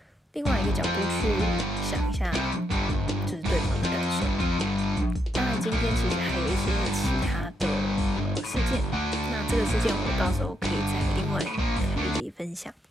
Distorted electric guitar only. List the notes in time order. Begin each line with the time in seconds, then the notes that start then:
0.46 G2 D3 G3
0.64 G2 D3
0.83 F3 C4 F4
1.21 G2 D3 G3
1.40 F3 C4 F4
1.58 G2 D3 G3
2.32 C3 G3 C4
2.52 muted distorted electric guitar stroke
2.70 G2 D3 G3
2.89 G2 D3
3.09 G2 D3
3.45 G2 D3 G3
3.64 G2 D3
3.83 F3 C4 F4
4.19 G2 D3 G3
4.39 F3 C4 F4
4.59 G2 D3 G3
5.35 C3 G3 C4
5.54 muted distorted electric guitar stroke
5.71 A#2 F3 A#3
6.09 F3 C4 F4
6.28 C3 G3 C4
6.47 G2 D3 G3
6.66 A#2 F3 A#3
6.85 G2 D3 G3
7.04 C3 G3 C4
7.23 G2 D3
7.61 G2 D3 G3
8.18 G2 D3
8.56 A#2 F3 A#3
8.74 G2 D3
8.92 D3 A3 D4
9.49 G2 D3 G3
9.68 A#2 F3 A#3
9.86 G2 D3 G3
10.05 C3 G3 C4
10.25 G2 D3
10.62 G2 D3 G3
11.20 G2 D3
11.58 A#2 F3 A#3
11.78 G2 D3
11.96 D3 A3 D4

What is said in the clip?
另外一个角度去想一下，就是对方的感受。当然，今天其实还有一些其他的呃事件，那这个事件我到时候可以再另外开一集分享。